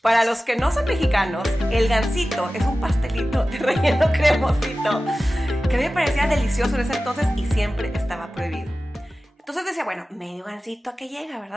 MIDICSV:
0, 0, Header, 1, 6, 480
1, 0, Start_track
1, 0, Key_signature, -1, "minor"
1, 0, Tempo, 576923
1, 488, Time_signature, 4, 2, 24, 8
1, 9177, End_track
2, 0, Start_track
2, 0, Title_t, "Flute"
2, 0, Program_c, 0, 73
2, 855, Note_on_c, 0, 72, 78
2, 929, Note_off_c, 0, 72, 0
2, 1208, Note_on_c, 0, 74, 78
2, 1291, Note_off_c, 0, 74, 0
2, 1336, Note_on_c, 0, 76, 72
2, 1409, Note_off_c, 0, 76, 0
2, 1928, Note_on_c, 0, 77, 76
2, 2011, Note_off_c, 0, 77, 0
2, 2169, Note_on_c, 0, 79, 74
2, 2251, Note_off_c, 0, 79, 0
2, 2776, Note_on_c, 0, 76, 77
2, 2850, Note_off_c, 0, 76, 0
2, 3127, Note_on_c, 0, 79, 75
2, 3210, Note_off_c, 0, 79, 0
2, 3253, Note_on_c, 0, 79, 67
2, 3327, Note_off_c, 0, 79, 0
2, 3976, Note_on_c, 0, 81, 76
2, 4049, Note_off_c, 0, 81, 0
2, 4216, Note_on_c, 0, 79, 79
2, 4289, Note_off_c, 0, 79, 0
2, 4696, Note_on_c, 0, 72, 71
2, 4769, Note_off_c, 0, 72, 0
2, 5047, Note_on_c, 0, 74, 77
2, 5130, Note_off_c, 0, 74, 0
2, 5177, Note_on_c, 0, 76, 69
2, 5250, Note_off_c, 0, 76, 0
2, 5767, Note_on_c, 0, 77, 87
2, 5850, Note_off_c, 0, 77, 0
2, 6007, Note_on_c, 0, 79, 74
2, 6090, Note_off_c, 0, 79, 0
2, 6615, Note_on_c, 0, 76, 72
2, 6688, Note_off_c, 0, 76, 0
2, 6967, Note_on_c, 0, 79, 82
2, 7050, Note_off_c, 0, 79, 0
2, 7093, Note_on_c, 0, 79, 77
2, 7167, Note_off_c, 0, 79, 0
2, 7447, Note_on_c, 0, 77, 72
2, 7530, Note_off_c, 0, 77, 0
2, 7814, Note_on_c, 0, 81, 74
2, 7888, Note_off_c, 0, 81, 0
2, 8055, Note_on_c, 0, 79, 70
2, 8129, Note_off_c, 0, 79, 0
2, 9177, End_track
3, 0, Start_track
3, 0, Title_t, "Synth pluck"
3, 0, Program_c, 1, 84
3, 722, Note_on_c, 1, 64, 73
3, 735, Note_on_c, 1, 67, 79
3, 776, Note_off_c, 1, 64, 0
3, 782, Note_off_c, 1, 67, 0
3, 850, Note_on_c, 1, 55, 66
3, 854, Note_on_c, 1, 60, 62
3, 859, Note_on_c, 1, 64, 60
3, 863, Note_on_c, 1, 67, 71
3, 943, Note_off_c, 1, 55, 0
3, 945, Note_off_c, 1, 60, 0
3, 947, Note_off_c, 1, 64, 0
3, 949, Note_off_c, 1, 67, 0
3, 1202, Note_on_c, 1, 64, 74
3, 1214, Note_on_c, 1, 67, 85
3, 1255, Note_off_c, 1, 64, 0
3, 1262, Note_off_c, 1, 67, 0
3, 1329, Note_on_c, 1, 55, 69
3, 1334, Note_on_c, 1, 60, 63
3, 1337, Note_on_c, 1, 64, 65
3, 1342, Note_on_c, 1, 67, 78
3, 1422, Note_off_c, 1, 55, 0
3, 1424, Note_off_c, 1, 60, 0
3, 1426, Note_off_c, 1, 64, 0
3, 1428, Note_off_c, 1, 67, 0
3, 1682, Note_on_c, 1, 55, 86
3, 1686, Note_on_c, 1, 58, 78
3, 1690, Note_on_c, 1, 62, 79
3, 1695, Note_on_c, 1, 67, 99
3, 1786, Note_off_c, 1, 55, 0
3, 1788, Note_off_c, 1, 58, 0
3, 1791, Note_off_c, 1, 62, 0
3, 1793, Note_off_c, 1, 67, 0
3, 2160, Note_on_c, 1, 55, 77
3, 2164, Note_on_c, 1, 58, 69
3, 2169, Note_on_c, 1, 62, 70
3, 2173, Note_on_c, 1, 67, 80
3, 2266, Note_off_c, 1, 55, 0
3, 2268, Note_off_c, 1, 58, 0
3, 2270, Note_off_c, 1, 62, 0
3, 2272, Note_off_c, 1, 67, 0
3, 2642, Note_on_c, 1, 64, 74
3, 2654, Note_on_c, 1, 67, 80
3, 2696, Note_off_c, 1, 64, 0
3, 2702, Note_off_c, 1, 67, 0
3, 2767, Note_on_c, 1, 57, 67
3, 2771, Note_on_c, 1, 60, 64
3, 2776, Note_on_c, 1, 64, 59
3, 2780, Note_on_c, 1, 67, 73
3, 2861, Note_off_c, 1, 57, 0
3, 2863, Note_off_c, 1, 60, 0
3, 2865, Note_off_c, 1, 64, 0
3, 2868, Note_off_c, 1, 67, 0
3, 3121, Note_on_c, 1, 64, 76
3, 3134, Note_on_c, 1, 67, 79
3, 3175, Note_off_c, 1, 64, 0
3, 3181, Note_off_c, 1, 67, 0
3, 3248, Note_on_c, 1, 57, 69
3, 3253, Note_on_c, 1, 60, 62
3, 3256, Note_on_c, 1, 64, 64
3, 3260, Note_on_c, 1, 67, 78
3, 3342, Note_off_c, 1, 57, 0
3, 3344, Note_off_c, 1, 60, 0
3, 3346, Note_off_c, 1, 64, 0
3, 3348, Note_off_c, 1, 67, 0
3, 3600, Note_on_c, 1, 57, 89
3, 3605, Note_on_c, 1, 62, 80
3, 3609, Note_on_c, 1, 65, 76
3, 3613, Note_on_c, 1, 69, 96
3, 3706, Note_off_c, 1, 57, 0
3, 3708, Note_off_c, 1, 62, 0
3, 3710, Note_off_c, 1, 65, 0
3, 3712, Note_off_c, 1, 69, 0
3, 4080, Note_on_c, 1, 57, 74
3, 4084, Note_on_c, 1, 62, 68
3, 4089, Note_on_c, 1, 65, 71
3, 4093, Note_on_c, 1, 69, 84
3, 4185, Note_off_c, 1, 57, 0
3, 4188, Note_off_c, 1, 62, 0
3, 4190, Note_off_c, 1, 65, 0
3, 4192, Note_off_c, 1, 69, 0
3, 4561, Note_on_c, 1, 64, 72
3, 4574, Note_on_c, 1, 67, 79
3, 4615, Note_off_c, 1, 64, 0
3, 4622, Note_off_c, 1, 67, 0
3, 4688, Note_on_c, 1, 55, 66
3, 4692, Note_on_c, 1, 60, 62
3, 4696, Note_on_c, 1, 64, 64
3, 4700, Note_on_c, 1, 67, 76
3, 4782, Note_off_c, 1, 55, 0
3, 4784, Note_off_c, 1, 60, 0
3, 4786, Note_off_c, 1, 64, 0
3, 4788, Note_off_c, 1, 67, 0
3, 5043, Note_on_c, 1, 64, 75
3, 5055, Note_on_c, 1, 67, 87
3, 5096, Note_off_c, 1, 64, 0
3, 5102, Note_off_c, 1, 67, 0
3, 5167, Note_on_c, 1, 55, 70
3, 5172, Note_on_c, 1, 60, 61
3, 5176, Note_on_c, 1, 64, 61
3, 5180, Note_on_c, 1, 67, 75
3, 5261, Note_off_c, 1, 55, 0
3, 5263, Note_off_c, 1, 60, 0
3, 5266, Note_off_c, 1, 64, 0
3, 5268, Note_off_c, 1, 67, 0
3, 5521, Note_on_c, 1, 55, 87
3, 5525, Note_on_c, 1, 58, 78
3, 5529, Note_on_c, 1, 62, 80
3, 5533, Note_on_c, 1, 67, 100
3, 5626, Note_off_c, 1, 55, 0
3, 5628, Note_off_c, 1, 58, 0
3, 5630, Note_off_c, 1, 62, 0
3, 5632, Note_off_c, 1, 67, 0
3, 6001, Note_on_c, 1, 55, 76
3, 6006, Note_on_c, 1, 58, 70
3, 6010, Note_on_c, 1, 62, 70
3, 6014, Note_on_c, 1, 67, 85
3, 6106, Note_off_c, 1, 55, 0
3, 6108, Note_off_c, 1, 58, 0
3, 6110, Note_off_c, 1, 62, 0
3, 6113, Note_off_c, 1, 67, 0
3, 6481, Note_on_c, 1, 64, 74
3, 6493, Note_on_c, 1, 67, 81
3, 6535, Note_off_c, 1, 64, 0
3, 6541, Note_off_c, 1, 67, 0
3, 6609, Note_on_c, 1, 57, 67
3, 6613, Note_on_c, 1, 60, 63
3, 6617, Note_on_c, 1, 64, 62
3, 6621, Note_on_c, 1, 67, 76
3, 6702, Note_off_c, 1, 57, 0
3, 6704, Note_off_c, 1, 60, 0
3, 6706, Note_off_c, 1, 64, 0
3, 6708, Note_off_c, 1, 67, 0
3, 6962, Note_on_c, 1, 64, 78
3, 6975, Note_on_c, 1, 69, 87
3, 7016, Note_off_c, 1, 64, 0
3, 7022, Note_off_c, 1, 69, 0
3, 7089, Note_on_c, 1, 57, 70
3, 7094, Note_on_c, 1, 60, 64
3, 7098, Note_on_c, 1, 64, 66
3, 7101, Note_on_c, 1, 67, 72
3, 7182, Note_off_c, 1, 57, 0
3, 7184, Note_off_c, 1, 60, 0
3, 7186, Note_off_c, 1, 64, 0
3, 7188, Note_off_c, 1, 67, 0
3, 7442, Note_on_c, 1, 57, 72
3, 7447, Note_on_c, 1, 62, 68
3, 7451, Note_on_c, 1, 65, 68
3, 7455, Note_on_c, 1, 69, 81
3, 7546, Note_off_c, 1, 57, 0
3, 7549, Note_off_c, 1, 62, 0
3, 7551, Note_off_c, 1, 65, 0
3, 7553, Note_off_c, 1, 69, 0
3, 7920, Note_on_c, 1, 57, 77
3, 7925, Note_on_c, 1, 62, 69
3, 7929, Note_on_c, 1, 65, 70
3, 7934, Note_on_c, 1, 67, 82
3, 8026, Note_off_c, 1, 57, 0
3, 8028, Note_off_c, 1, 62, 0
3, 8030, Note_off_c, 1, 65, 0
3, 8032, Note_off_c, 1, 67, 0
3, 9177, End_track
4, 0, Start_track
4, 0, Title_t, "Nylon-string guitar"
4, 0, Program_c, 2, 24
4, 488, Note_on_c, 2, 48, 77
4, 493, Note_on_c, 2, 64, 64
4, 728, Note_on_c, 2, 60, 62
4, 967, Note_on_c, 2, 55, 62
4, 1198, Note_off_c, 2, 60, 0
4, 1208, Note_on_c, 2, 60, 63
4, 1447, Note_on_c, 2, 43, 84
4, 1499, Note_off_c, 2, 48, 0
4, 1499, Note_off_c, 2, 60, 0
4, 1501, Note_off_c, 2, 64, 0
4, 1688, Note_on_c, 2, 58, 61
4, 1927, Note_on_c, 2, 62, 66
4, 2159, Note_off_c, 2, 58, 0
4, 2169, Note_on_c, 2, 58, 60
4, 2404, Note_off_c, 2, 43, 0
4, 2407, Note_off_c, 2, 62, 0
4, 2408, Note_on_c, 2, 45, 77
4, 2413, Note_on_c, 2, 64, 66
4, 2433, Note_off_c, 2, 55, 0
4, 2459, Note_off_c, 2, 58, 0
4, 2648, Note_on_c, 2, 60, 64
4, 2887, Note_on_c, 2, 55, 61
4, 3118, Note_off_c, 2, 60, 0
4, 3128, Note_on_c, 2, 60, 62
4, 3367, Note_on_c, 2, 50, 84
4, 3418, Note_off_c, 2, 55, 0
4, 3419, Note_off_c, 2, 45, 0
4, 3419, Note_off_c, 2, 60, 0
4, 3421, Note_off_c, 2, 64, 0
4, 3607, Note_on_c, 2, 62, 62
4, 3847, Note_on_c, 2, 65, 67
4, 4077, Note_off_c, 2, 62, 0
4, 4087, Note_on_c, 2, 62, 60
4, 4324, Note_off_c, 2, 50, 0
4, 4327, Note_off_c, 2, 65, 0
4, 4327, Note_on_c, 2, 48, 80
4, 4332, Note_on_c, 2, 64, 69
4, 4378, Note_off_c, 2, 62, 0
4, 4567, Note_on_c, 2, 60, 64
4, 4809, Note_on_c, 2, 55, 61
4, 5037, Note_off_c, 2, 60, 0
4, 5047, Note_on_c, 2, 60, 62
4, 5288, Note_on_c, 2, 43, 87
4, 5338, Note_off_c, 2, 48, 0
4, 5338, Note_off_c, 2, 60, 0
4, 5341, Note_off_c, 2, 64, 0
4, 5528, Note_on_c, 2, 58, 62
4, 5769, Note_on_c, 2, 62, 68
4, 5999, Note_off_c, 2, 58, 0
4, 6009, Note_on_c, 2, 58, 60
4, 6246, Note_off_c, 2, 43, 0
4, 6248, Note_off_c, 2, 62, 0
4, 6249, Note_on_c, 2, 45, 79
4, 6254, Note_on_c, 2, 64, 71
4, 6274, Note_off_c, 2, 55, 0
4, 6299, Note_off_c, 2, 58, 0
4, 6488, Note_on_c, 2, 60, 64
4, 6728, Note_on_c, 2, 55, 61
4, 6958, Note_off_c, 2, 60, 0
4, 6968, Note_on_c, 2, 60, 63
4, 7208, Note_on_c, 2, 50, 85
4, 7259, Note_off_c, 2, 45, 0
4, 7259, Note_off_c, 2, 55, 0
4, 7259, Note_off_c, 2, 60, 0
4, 7262, Note_off_c, 2, 64, 0
4, 7448, Note_on_c, 2, 62, 63
4, 7688, Note_on_c, 2, 65, 66
4, 7925, Note_off_c, 2, 62, 0
4, 7928, Note_on_c, 2, 62, 58
4, 8635, Note_off_c, 2, 50, 0
4, 8635, Note_off_c, 2, 62, 0
4, 8635, Note_off_c, 2, 65, 0
4, 9177, End_track
5, 0, Start_track
5, 0, Title_t, "808-style bass"
5, 0, Program_c, 3, 38
5, 487, Note_on_c, 3, 36, 109
5, 808, Note_off_c, 3, 36, 0
5, 856, Note_on_c, 3, 33, 93
5, 954, Note_off_c, 3, 33, 0
5, 1207, Note_on_c, 3, 31, 99
5, 1417, Note_off_c, 3, 31, 0
5, 1448, Note_on_c, 3, 31, 105
5, 1867, Note_off_c, 3, 31, 0
5, 2167, Note_on_c, 3, 34, 93
5, 2377, Note_off_c, 3, 34, 0
5, 2408, Note_on_c, 3, 33, 101
5, 2728, Note_off_c, 3, 33, 0
5, 2777, Note_on_c, 3, 33, 86
5, 2874, Note_off_c, 3, 33, 0
5, 3127, Note_on_c, 3, 40, 98
5, 3337, Note_off_c, 3, 40, 0
5, 3367, Note_on_c, 3, 38, 100
5, 3786, Note_off_c, 3, 38, 0
5, 4327, Note_on_c, 3, 36, 106
5, 4648, Note_off_c, 3, 36, 0
5, 4696, Note_on_c, 3, 33, 98
5, 4794, Note_off_c, 3, 33, 0
5, 5048, Note_on_c, 3, 31, 88
5, 5257, Note_off_c, 3, 31, 0
5, 5288, Note_on_c, 3, 31, 97
5, 5707, Note_off_c, 3, 31, 0
5, 6007, Note_on_c, 3, 34, 94
5, 6217, Note_off_c, 3, 34, 0
5, 6248, Note_on_c, 3, 33, 104
5, 6568, Note_off_c, 3, 33, 0
5, 6616, Note_on_c, 3, 33, 92
5, 6714, Note_off_c, 3, 33, 0
5, 6969, Note_on_c, 3, 40, 103
5, 7178, Note_off_c, 3, 40, 0
5, 7207, Note_on_c, 3, 38, 94
5, 7627, Note_off_c, 3, 38, 0
5, 9177, End_track
6, 0, Start_track
6, 0, Title_t, "Drums"
6, 488, Note_on_c, 9, 36, 104
6, 571, Note_off_c, 9, 36, 0
6, 856, Note_on_c, 9, 36, 89
6, 939, Note_off_c, 9, 36, 0
6, 1207, Note_on_c, 9, 38, 108
6, 1216, Note_on_c, 9, 39, 85
6, 1291, Note_off_c, 9, 38, 0
6, 1299, Note_off_c, 9, 39, 0
6, 1688, Note_on_c, 9, 38, 63
6, 1771, Note_off_c, 9, 38, 0
6, 1926, Note_on_c, 9, 38, 113
6, 1934, Note_on_c, 9, 39, 87
6, 2009, Note_off_c, 9, 38, 0
6, 2017, Note_off_c, 9, 39, 0
6, 2167, Note_on_c, 9, 36, 88
6, 2250, Note_off_c, 9, 36, 0
6, 2408, Note_on_c, 9, 36, 101
6, 2491, Note_off_c, 9, 36, 0
6, 2776, Note_on_c, 9, 36, 86
6, 2860, Note_off_c, 9, 36, 0
6, 3737, Note_on_c, 9, 36, 91
6, 3821, Note_off_c, 9, 36, 0
6, 3847, Note_on_c, 9, 38, 105
6, 3855, Note_on_c, 9, 39, 85
6, 3930, Note_off_c, 9, 38, 0
6, 3938, Note_off_c, 9, 39, 0
6, 4327, Note_on_c, 9, 36, 107
6, 4411, Note_off_c, 9, 36, 0
6, 4696, Note_on_c, 9, 36, 88
6, 4779, Note_off_c, 9, 36, 0
6, 5048, Note_on_c, 9, 38, 110
6, 5057, Note_on_c, 9, 39, 86
6, 5132, Note_off_c, 9, 38, 0
6, 5140, Note_off_c, 9, 39, 0
6, 5528, Note_on_c, 9, 38, 68
6, 5611, Note_off_c, 9, 38, 0
6, 5767, Note_on_c, 9, 38, 112
6, 5775, Note_on_c, 9, 39, 87
6, 5850, Note_off_c, 9, 38, 0
6, 5858, Note_off_c, 9, 39, 0
6, 6007, Note_on_c, 9, 36, 88
6, 6090, Note_off_c, 9, 36, 0
6, 6248, Note_on_c, 9, 36, 109
6, 6331, Note_off_c, 9, 36, 0
6, 6616, Note_on_c, 9, 36, 87
6, 6699, Note_off_c, 9, 36, 0
6, 7448, Note_on_c, 9, 36, 84
6, 7448, Note_on_c, 9, 38, 65
6, 7531, Note_off_c, 9, 38, 0
6, 7532, Note_off_c, 9, 36, 0
6, 7576, Note_on_c, 9, 37, 98
6, 7577, Note_on_c, 9, 36, 95
6, 7659, Note_off_c, 9, 37, 0
6, 7660, Note_off_c, 9, 36, 0
6, 7688, Note_on_c, 9, 38, 56
6, 7771, Note_off_c, 9, 38, 0
6, 7815, Note_on_c, 9, 38, 58
6, 7898, Note_off_c, 9, 38, 0
6, 7928, Note_on_c, 9, 38, 89
6, 8011, Note_off_c, 9, 38, 0
6, 8055, Note_on_c, 9, 38, 85
6, 8138, Note_off_c, 9, 38, 0
6, 9177, End_track
0, 0, End_of_file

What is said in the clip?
Para los que no son mexicanos, el gansito es un pastelito de relleno cremosito que a mí me parecía delicioso en ese entonces y siempre estaba prohibido. Entonces decía, bueno, medio gansito a que llega, ¿verdad?